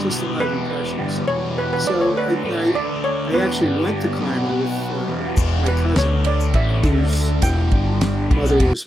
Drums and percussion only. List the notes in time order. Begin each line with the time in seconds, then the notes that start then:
5.37 kick, crash, shaker
5.66 ride
5.96 snare, ride
6.24 ride
6.40 shaker
6.54 kick, ride
6.83 kick, snare, ride, shaker
7.13 ride
7.42 kick, ride, shaker
7.71 kick, ride
8.01 snare, ride
8.31 kick, ride
8.46 shaker
8.60 kick, ride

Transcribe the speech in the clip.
just a lot of impressions. So I, you know, I, I actually went to Clymer with uh, my cousin, whose um, mother was